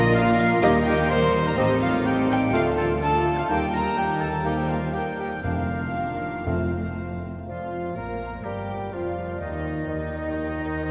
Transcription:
Already playing: A#1 A#2 F3 A#3 F4 A#4 D#5
0.15 F3 A#3 F4 A#4 F5
0.38 F4 F5
0.62 D#2 D#3 G3 A#3 D#4 G4 A#4 D#5
0.85 G4 G5
1.10 A#4 C5 C6
1.45 A#4 A#5
1.57 A1 A2 G3 C4 D#4 G4 A4 C5 D#5
1.82 F4 F5
2.05 G3 C4 D#4 G4 A4 G5
2.29 G4 G5
2.52 D2 F3 A3 D4 F4 A4 F5
2.77 A4 A5
3.01 F3 D4 F4 A4 A5
3.37 F4 F5
3.48 D#2 G3 A#3 D#4 G4 A#4 G5
3.73 A#4 A#5
3.97 G3 A#3 D#4 G4 A#4 G5
4.21 A4 A5
4.44 G3 A#3 D#4 G4 A#4 C5 G5
4.69 F4 F5
4.94 G3 A#3 D#4 G4 A#4 G5
5.19 G4 G5
5.43 F1 F2 D3 A#3 D4 F4 A#4 F5
5.95 D#3
6.46 F2 F3 A3 C4 C5
7.47 F1 F2 F3 F4 D5 F5
7.95 A#1 A#2 A#3 A#4 C5 A#5
8.44 G1 G2 G3 G4 A#4 G5
8.92 F1 F2 F3 F4 D5 F5
9.38 D#2 D#3 D#4 D#5
9.86 D#2 D#3 D#4 D#5
10.36 D#5
10.84 C5

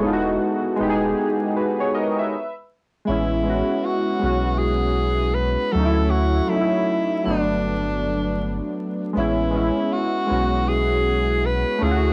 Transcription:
Already playing: E4 A4
0.00 E1 G#3 B3 D#4
0.06 F4
0.13 F#4
0.76 G#3 B3
0.80 D#1 D#4 G4
0.89 G#4
1.56 F#4 B4
1.80 G#4 C#5
1.94 A#4 D#5
2.19 B4 E5
3.05 A1 G#3 B3 E4
3.09 C#4 E4
3.43 G#3 B3
3.47 C#4 F#4
3.85 F#4
4.19 B1 G#3 B3
4.23 C#4 F#4
4.59 G#4
5.34 B4
5.72 D2 F#3 A3 A4
5.77 C#4 D#4
5.85 E4
6.11 F#4
6.48 F#3 A3 E4
6.52 C#4 D#4
6.61 E4
7.24 G1 F#3 A3 B3 D4
7.30 D4
9.13 A1 G#3 B3
9.18 C#4 E4
9.51 G#3 B3
9.56 C#4 E4
9.93 F#4
10.27 G#3 B3
10.31 B1 C#4 F#4
10.69 G#4
11.46 B4
11.78 D2 A3 C#4
11.83 E4 F4 G#4
11.91 F#4

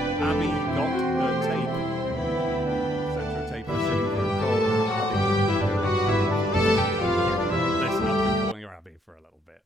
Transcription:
Already playing: F1 F2 D4 B4 G5
0.07 D5 F5 B5
0.18 F1 F2 D4 A4 B4 G5 A5 D6
0.31 D5 F5 B5
0.43 G4 B4 G5 D6
0.56 D5 F5 B5
0.66 E1 E2 C4 E4 C5 E5 G5 C6
0.91 F#4 F#5
1.16 A3 G4 C5 G5 C6
1.41 A4 A5
1.54 G4 G5
1.65 G3 E4 C5 E5 G5 C6
2.04 C4 C5
2.15 D2 B3 E4 D5 E5 G5 B5
2.66 D4 D5 G5 B5
3.16 A3 D5 F#5 A5
3.67 G1 G2 E3 G3 E4 B4 E5 D6
3.80 G2
3.93 G1 G2
4.04 G2 D3 D4 D5
4.17 G1 G2 G3 G4 B4 G5 D6
4.29 G2
4.41 G1 G2 A3 A4 A5
4.54 G2
4.65 A1 A2 F#3 C5 D6
4.77 A2
4.89 F#3 F#4 F#5
5.12 G1 G2 G3 G4 B4 G5 D6
5.25 G2
5.36 G1 G2
5.48 G2 E3 E4 E5
5.59 G1 G2 D3 G3 D4 B4 D5 D6
5.72 G2
5.83 G1 G2 F#3 F#4 F#5
5.96 G2
6.07 G1 G2 E3 E4 E5
6.19 G2
6.30 D3 D4 D5
6.53 F1 F2 G3 A3 A4 B4 A5 D6
6.66 F2
6.77 F1 F2 G3 G4 G5
6.90 F2
7.01 F1 F2 F3 G3 F4 B4 F5 D6
7.14 F2
7.26 F1 F2
7.37 F2 D3 D4 D5
7.50 E1 E2 E3 G3 E4 C5 E5 E6
7.63 E2
7.87 G3 G4 G5
7.99 D2 G3 A3 G4 A4 G5 D6
8.13 D2
8.26 D2
8.39 D2

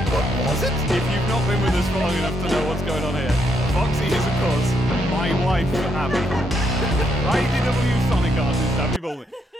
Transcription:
0.06 B0 B1, kick, open hi-hat
0.47 D1 D2, open hi-hat
0.87 B0 B1, snare, open hi-hat
1.28 open hi-hat
1.68 F#1 F#2, kick, open hi-hat
2.09 open hi-hat
2.49 snare, open hi-hat
2.89 open hi-hat
3.29 B0 B1, kick, open hi-hat
3.69 D1 D2, kick, open hi-hat
4.09 B0 B1, snare, open hi-hat
4.32 snare
4.50 open hi-hat
4.90 F#1 F#2, high tom
5.30 mid tom
5.50 kick
5.73 snare
6.13 snare
6.31 floor tom
6.50 B0 B1, kick, open hi-hat, crash
6.91 D1 D2, kick, open hi-hat
7.31 B0 B1, snare, open hi-hat
7.54 snare
7.72 open hi-hat
8.12 kick, open hi-hat
8.53 open hi-hat
8.93 D2, open hi-hat

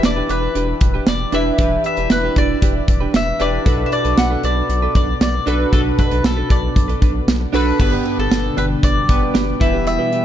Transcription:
Already playing: E3 D4 E4 G4 B4
0.03 E1 D5, snare, closed hi-hat
0.16 D4 G4 B4
0.29 E1 D4 G4 B4, closed hi-hat
0.42 muted clean electric guitar stroke
0.55 E1 D4 G4 B4, closed hi-hat
0.68 muted clean electric guitar stroke
0.81 E1, muted clean electric guitar stroke, kick, closed hi-hat
0.94 D4 G4 B4
1.07 E1 D5, muted clean electric guitar stroke, snare, closed hi-hat
1.20 muted clean electric guitar stroke
1.32 E1 D4 E4 G4 B4 E5, closed hi-hat
1.46 muted clean electric guitar stroke
1.58 E1 E3 D4 E4 G4 B4, kick, closed hi-hat
1.84 E5, muted clean electric guitar stroke, closed hi-hat
1.97 E1 D4 G4 B4, closed hi-hat
2.10 E1 B4, snare, closed hi-hat
2.23 D4 G4 B4
2.36 E1 D4 G4 B4 D5, kick, closed hi-hat
2.49 muted clean electric guitar stroke
2.62 E1 D4 G4 B4, kick, closed hi-hat
2.75 muted clean electric guitar stroke
2.88 E1, muted clean electric guitar stroke, kick, closed hi-hat
3.00 D4 G4 B4
3.14 E1 E5, snare, closed hi-hat
3.27 muted clean electric guitar stroke
3.40 E1 D4 E4 G4 B4 D5, closed hi-hat
3.53 muted clean electric guitar stroke
3.65 B1 B2 D4 F#4 A4 B4, kick, closed hi-hat
3.86 E5
3.92 D5, muted clean electric guitar stroke, closed hi-hat
4.04 B1 D4 A4 B4, closed hi-hat
4.18 B1 F#5, muted clean electric guitar stroke, snare, closed hi-hat
4.30 D4 A4 B4
4.43 B1 D4 A4 B4 D5, closed hi-hat
4.57 muted clean electric guitar stroke
4.69 B1, muted clean electric guitar stroke, closed hi-hat
4.82 D4 A4 B4
4.95 B1 D4 A4 B4 D5, kick, closed hi-hat
5.08 muted clean electric guitar stroke
5.21 B1 D5, snare, closed hi-hat
5.34 muted clean electric guitar stroke
5.46 B1 D4 F#4 A4 B4, closed hi-hat
5.59 muted clean electric guitar stroke
5.72 B1 B2 D4 F#4 A4 B4, kick, closed hi-hat
5.98 B4, muted clean electric guitar stroke, kick, closed hi-hat
6.11 B1 D4 A4 B4, closed hi-hat
6.24 B1 A4, muted clean electric guitar stroke, snare, closed hi-hat
6.37 D4 A4 B4
6.49 B1 D4 A4 B4 D5, kick, closed hi-hat
6.62 muted clean electric guitar stroke
6.75 B1, muted clean electric guitar stroke, kick, closed hi-hat
6.88 D4 A4 B4, closed hi-hat
7.01 B1 D4 A4 B4, kick, closed hi-hat
7.14 muted clean electric guitar stroke
7.28 B1, snare, closed hi-hat
7.40 muted clean electric guitar stroke
7.53 B1 D4 F#4 A4 B4, open hi-hat
7.66 muted clean electric guitar stroke
7.79 G1 G2 B2 D3 G3 B3 D4 G4 B4, muted clean electric guitar stroke, kick, crash
7.92 D4 G4 B4
8.05 D4 G4 B4, closed hi-hat
8.18 G1 A4, muted clean electric guitar stroke
8.31 G1, snare, closed hi-hat
8.44 muted clean electric guitar stroke
8.57 G1 D4 G4 B4, closed hi-hat
8.70 muted clean electric guitar stroke
8.83 G1 D5, muted clean electric guitar stroke, kick, closed hi-hat
8.96 muted clean electric guitar stroke
9.09 G1 B3 D4 G4 B4, kick, closed hi-hat
9.22 muted clean electric guitar stroke
9.34 G1 D4 G4 B4, snare, closed hi-hat
9.47 muted clean electric guitar stroke
9.60 E1 E3 B3 E4 G4 B4 E5, muted clean electric guitar stroke, kick, closed hi-hat
9.73 E4 G4 B4
9.87 E5, closed hi-hat
9.99 E4 G4 B4
10.12 E4 G4 B4, closed hi-hat

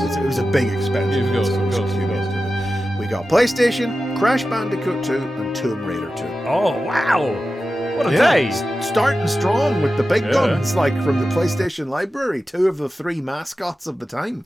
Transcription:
Already playing: F2 D4 G#4 G#5
0.33 G2 B3 G4 G5
1.79 G5
3.23 C3 C4 D#4 F5
4.45 D5
4.69 D#4 D#5
5.03 F5
5.13 D#5
5.22 D5
5.30 D#5
5.40 C5
5.64 D5
6.09 A#2 E4 G4 C5
6.58 G4
7.09 G#4
7.59 E4 A#4 G5
8.05 G4
8.50 G4
8.95 G#2 F4 G#4 F5
9.19 G5
9.41 G#5
9.64 G5
9.87 D#5
10.10 F5
10.34 G#2 C4 F4 D#5

